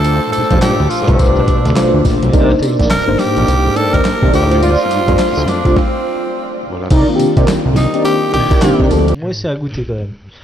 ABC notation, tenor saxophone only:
X:1
M:4/4
L:1/16
Q:"Swing 16ths" 1/4=105
K:Cdor
V:1 name="Tenor saxophone"
A2 A2 G2 F3/2 _D/2 =D6 z2 | z4 B2 G4 A B3 G2 | F6 D2 C6 z2 | z6 E2 G2 G4 z2 |]